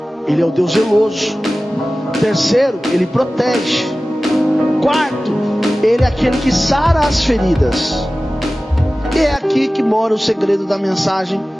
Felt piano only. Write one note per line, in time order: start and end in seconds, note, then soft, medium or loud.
0.40 0.65 C#4 medium
0.40 0.65 G#4 medium
0.40 0.65 B4 medium
0.40 0.65 D#5 medium
0.40 0.65 E5 medium
0.66 0.90 C#4 medium
0.66 0.91 G#4 medium
0.66 0.91 B4 medium
0.66 0.91 D#5 medium
0.66 0.91 E5 loud
0.92 1.03 C#4 medium
0.92 1.03 G#4 medium
0.92 1.03 B4 medium
0.92 1.03 D#5 medium
0.92 1.03 E5 medium
1.79 2.04 C#4 medium
1.79 2.04 G#4 medium
1.79 2.04 B4 medium
1.79 2.05 D#5 medium
1.79 2.05 E5 medium
2.06 2.29 C#4 medium
2.06 2.30 G#4 medium
2.06 2.30 B4 medium
2.06 2.31 D#5 medium
2.06 2.31 E5 medium
2.31 3.17 C#4 medium
2.31 3.17 G#4 medium
2.31 3.18 B4 medium
2.31 3.18 D#5 medium
2.31 3.18 E5 medium
3.19 3.44 B3 medium
3.19 3.44 F#4 medium
3.19 3.44 A#4 medium
3.19 3.44 C#5 medium
3.19 3.44 D#5 medium
3.45 3.69 B3 medium
3.45 3.70 F#4 medium
3.45 3.70 A#4 medium
3.45 3.70 C#5 medium
3.45 3.70 D#5 medium
3.71 3.82 B3 medium
3.71 3.82 F#4 medium
3.71 3.82 A#4 medium
3.71 3.82 C#5 medium
3.71 3.83 D#5 medium
4.58 4.83 B3 medium
4.58 4.83 F#4 medium
4.58 4.83 A#4 medium
4.58 4.84 C#5 medium
4.58 4.84 D#5 medium
4.85 5.08 B3 medium
4.85 5.09 F#4 medium
4.85 5.09 A#4 medium
4.85 5.10 C#5 medium
4.85 5.10 D#5 medium
5.10 5.79 B3 medium
5.10 5.80 F#4 medium
5.10 5.80 A#4 medium
5.10 5.81 C#5 medium
5.10 5.81 D#5 medium
5.98 6.23 E3 medium
5.98 6.23 E4 medium
5.98 6.23 G#4 medium
5.98 6.23 C#5 medium
5.98 6.23 F#5 medium
6.24 6.49 E3 medium
6.24 6.49 E4 medium
6.24 6.49 G#4 medium
6.24 6.49 C#5 medium
6.24 6.49 F#5 medium
6.50 6.61 E3 medium
6.50 6.61 E4 medium
6.50 6.61 G#4 medium
6.50 6.61 C#5 medium
6.50 6.62 F#5 medium
7.37 7.62 E3 medium
7.37 7.62 E4 medium
7.37 7.62 G#4 medium
7.37 7.63 C#5 medium
7.37 7.63 F#5 medium
7.64 7.87 E3 medium
7.64 7.88 E4 medium
7.64 7.89 G#4 medium
7.64 7.89 C#5 medium
7.64 7.89 F#5 medium
7.89 8.75 E3 medium
7.89 8.75 E4 medium
7.89 8.76 G#4 medium
7.89 8.76 C#5 medium
7.89 8.77 F#5 medium
8.77 9.02 G#3 medium
8.77 9.02 D#4 medium
8.77 9.02 A#4 medium
8.77 9.02 B4 medium
8.77 9.03 F#5 medium
9.03 9.28 G#3 medium
9.03 9.28 D#4 medium
9.03 9.28 A#4 medium
9.03 9.28 B4 medium
9.03 9.28 F#5 loud
9.29 9.36 G#3 medium
9.29 9.36 D#4 medium
9.29 9.36 A#4 medium
9.29 9.36 B4 medium
9.29 9.36 F#5 medium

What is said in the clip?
Ele é o Deus zeloso. Terceiro, Ele protege. Quarto, Ele é aquele que sara as feridas. E é aqui que mora o segredo da mensagem